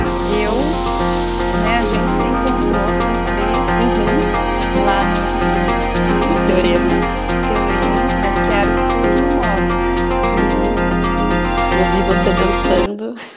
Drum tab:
SH |x-xxxxxxx-xxxxxx|x-xxxxxxx-xxxxxx|x-xxxxxxx-xxxxxx|x-xxxxxxx-xxxxxx|

SH |x-xxxxxxx-xxxxxx|x-xxxxxxx-xxxxxx|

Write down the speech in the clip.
eu, né, a gente se encontrou sem saber uhum. lá no estúdio, né? O Teorema. Teorema, mas que era o estúdio Move, né? Uhum. Eu vi você uhum. dançando